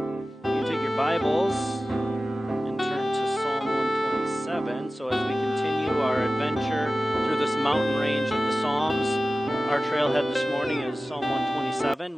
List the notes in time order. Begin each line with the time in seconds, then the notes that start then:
Already playing: D3 A3 C4 E4 G4
0.44 A2 B3 C4 E4 G4
0.62 B4
0.73 A4
1.20 A2 B3 C4 E4 G4
1.50 A2 B3 C4 E4 G4
1.89 A2 B3 C4 E4 G4
2.48 D3 A3 C4 E4 G4
2.79 F#4
2.97 G4
3.37 A4
3.60 D3 G#4
3.65 A3 C4 E4 G4 A4
4.12 D3 A3 C4 E4 G4
4.51 D3 A3 C4 E4 G4
5.10 A2 B3 C4 E4 F#4 G4
5.30 G4
5.86 A2 B3 C4 E4 G4 A4
6.15 A2 B3 C4 E4 G4
6.55 A2 B3 C4 E4 G4
6.85 A4
7.14 A2 B3 C4 E4 F#4
7.21 G4
7.72 A2 A3 C4 E4 G4 C5
8.30 A2 B3 C4 E4 G4 A4
8.79 G4
8.88 A2 B3 C4 E4 G4
9.47 C3 B3 D4 D#4 G4 A4
9.54 E4
10.05 C3 B3 D4 E4 G4 B4
10.35 C5
10.63 B2 C3 D4 E4 G4
11.21 C3 B3 D4 D#4 G4
11.29 E4
11.79 D3 B3 C4 E4 F#4 A4